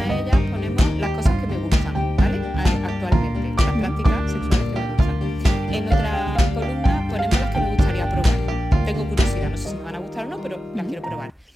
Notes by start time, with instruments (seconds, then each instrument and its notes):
Already playing: fingered electric bass G2, steel-string acoustic guitar G3 C4 D#4, five-string banjo G4
0.09 steel-string acoustic guitar C4 D#4 G4, upright piano D#5, floor tom
0.33 fingered electric bass G2, steel-string acoustic guitar D#3 G3 C4 D#4 G4, five-string banjo D#4, kick, floor tom
0.56 steel-string acoustic guitar C4 D#4 G4
0.67 floor tom
0.79 fingered electric bass D#2, steel-string acoustic guitar D#3 G3 C4 D#4 G4, kick, snare, clap
1.02 steel-string acoustic guitar C4 D#4 G4, five-string banjo G4
1.25 fingered electric bass G2, steel-string acoustic guitar G3 C4 D#4 G4, five-string banjo F4, kick, floor tom
1.49 steel-string acoustic guitar C4 D#4 G4, floor tom
1.72 fingered electric bass D2, steel-string acoustic guitar D#3 G3 C4 D#4 G4, five-string banjo G4, kick, snare, clap
1.95 steel-string acoustic guitar C4 D#4 G4, upright piano G5, floor tom
2.18 fingered electric bass G2, steel-string acoustic guitar G2 D3 G3 A#3 D4 G4, five-string banjo D4, kick, floor tom
2.42 steel-string acoustic guitar G3 A#3 D4 G4
2.54 floor tom
2.65 steel-string acoustic guitar G2 D3 G3 A#3 D4 G4, fingered electric bass G2, upright piano A5, kick, snare, clap
2.88 steel-string acoustic guitar G3 A#3 D4 G4, five-string banjo G4
3.11 fingered electric bass A#2, steel-string acoustic guitar G3 A#3 D4 G4, five-string banjo F4, upright piano A#5, kick, floor tom
3.35 steel-string acoustic guitar G3 A#3 D4 G4, floor tom
3.58 fingered electric bass D2, steel-string acoustic guitar G2 D3 G3 A#3 D4 G4, five-string banjo G4, upright piano D6, kick, snare, clap
3.82 steel-string acoustic guitar G3 A#3 D4 G4, floor tom
4.05 fingered electric bass D2, steel-string acoustic guitar G2 D3 G3 A#3 D4 G4, five-string banjo D4, upright piano D6, kick, floor tom
4.28 steel-string acoustic guitar G3 A#3 D4 G4
4.41 floor tom
4.52 steel-string acoustic guitar G2 D3 G3 A#3 D4 G4, fingered electric bass A#2, kick, snare, clap
4.75 steel-string acoustic guitar G3 A#3 D4 G4, five-string banjo G4
4.98 fingered electric bass D2, steel-string acoustic guitar G3 A#3 D4 G4, five-string banjo F4, kick, floor tom
5.21 steel-string acoustic guitar G3 A#3 D4 G4, floor tom
5.44 steel-string acoustic guitar G2 D3 G3 A#3 D4 G4, fingered electric bass G2, five-string banjo G4, kick, snare, clap
5.68 steel-string acoustic guitar G3 A#3 D4 G4, floor tom
5.90 fingered electric bass D2, steel-string acoustic guitar D3 G3 D4 G4 A4, five-string banjo D4, upright piano F5, kick, floor tom
6.13 steel-string acoustic guitar D4 G4 A4, upright piano G5
6.26 floor tom
6.35 fingered electric bass D2, steel-string acoustic guitar D3 G3 D4 G4, upright piano F5, kick, snare, clap
6.40 steel-string acoustic guitar A4
6.62 steel-string acoustic guitar D4 G4 A4, five-string banjo G4
6.84 fingered electric bass G2, steel-string acoustic guitar G3 D4 G4, five-string banjo F4, upright piano G5, kick, floor tom
6.88 steel-string acoustic guitar A4
7.09 steel-string acoustic guitar D4 G4 A4, floor tom
7.19 upright piano F5
7.32 fingered electric bass G#1, steel-string acoustic guitar D3 G3 D4 G4 A4, five-string banjo G4, kick, snare, clap
7.55 steel-string acoustic guitar D4 G4 A4, upright piano G5, floor tom
7.78 fingered electric bass G1, steel-string acoustic guitar G2 D3 G3 A#3 D4 G4, five-string banjo D4, kick, floor tom
8.02 steel-string acoustic guitar G3 A#3 D4 G4
8.14 floor tom
8.25 fingered electric bass A#1, steel-string acoustic guitar G2 D3 G3 A#3 D4 G4, kick, snare, clap
8.48 steel-string acoustic guitar G3 A#3 D4 G4, five-string banjo G4
8.71 fingered electric bass D2, steel-string acoustic guitar G3 A#3 D4 G4, five-string banjo F4, kick, floor tom
8.94 steel-string acoustic guitar G3 A#3 D4 G4, floor tom
9.18 fingered electric bass G1, steel-string acoustic guitar G2 D3 G3 A#3 D4 G4, five-string banjo G4, kick, snare, clap
9.41 steel-string acoustic guitar G3 A#3 D4 G4, floor tom
9.65 steel-string acoustic guitar D#3 G3 D#4 F4 A#4, upright piano D#5
9.90 steel-string acoustic guitar A#4
10.36 steel-string acoustic guitar G3 F4
10.85 steel-string acoustic guitar D#4
11.04 steel-string acoustic guitar A#2, upright piano A#5